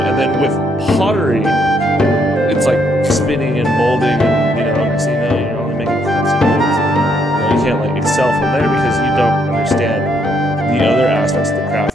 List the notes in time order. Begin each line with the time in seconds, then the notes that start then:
Already playing: G2 D3 D4 E4 G4 A4 G5
0.34 frame drum
0.52 frame drum
0.88 G2 D3, frame drum
1.44 G5, frame drum
1.80 F5
1.99 D5, frame drum
2.36 C5
2.55 C5, frame drum
3.10 frame drum
3.64 A5, frame drum
4.00 G5
4.19 E5, frame drum
4.56 D5
4.60 E5
4.64 D5
4.75 D5, frame drum
4.81 E5
4.88 D5
5.12 frame drum
5.30 G2 D3, frame drum
5.86 F4 F5, frame drum
6.05 G4 G5
6.22 G4 G5
6.41 A4 A5, frame drum
6.59 A#4 A#5
6.77 A4 A5
6.95 A#4 A#5, frame drum
7.33 A#4
7.51 frame drum
8.04 A4 A5, frame drum
8.37 A4
8.42 G4 G5
8.60 G4 G5, frame drum
8.78 frame drum
8.96 frame drum
9.15 frame drum
9.34 frame drum
9.52 F5
9.68 G2 D3 D5, frame drum
10.06 F5, frame drum
10.24 G5, frame drum
10.57 G5
10.61 F5
10.74 F5
10.79 E5, frame drum
11.16 D5, frame drum
11.34 D5, frame drum
11.70 F5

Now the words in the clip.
and then with pottery it's like spinning and molding and you know next thing you know you're only making cups and bowls. You know you can't like excel from there because you don't understand the other aspects of the craft.